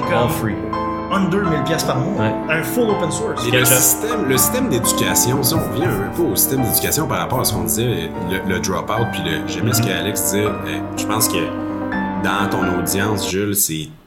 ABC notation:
X:1
M:6/8
L:1/16
Q:3/8=82
K:Ador
V:1 name="Grand piano"
[cac']6 [cac']6 | [ec'e']6 [Aea]4 z2 | [K:Gm] [cac']4 [ee']2 [ff']4 [ee']2 | [dad']4 [cc']2 [A^fa]4 [Ee]2 |
[Geg]6 [G=eg]6 | [^Fd^f]6 [Bb]6 | [gg']6 [ff']6 | [ee']6 [cc']2 z4 |
[aa']4 [gg']2 [ff']6 |]
V:2 name="Grand piano"
A,,, E,, E, A, E A, A E A E E, E,, | C,, C, E, A, E A, E A, E A, E, C, | [K:Gm] C,, G,, G, A, E G A G A E G, G,, | D,, A,, ^F, C E C F, A,, F, E F, A,, |
E,, B,, G, B, E B, =E,, =E, A, E, ^C A, | D,, A,, A, A,, D A, A,, A, A,, D A, A,, | [G,,,G,,] D E D B, C D B, D B, G, B, | [G,,,G,,] E F E C D E C E C G, C |
[G,,,G,,] D E D B, C D B, D B, G, B, |]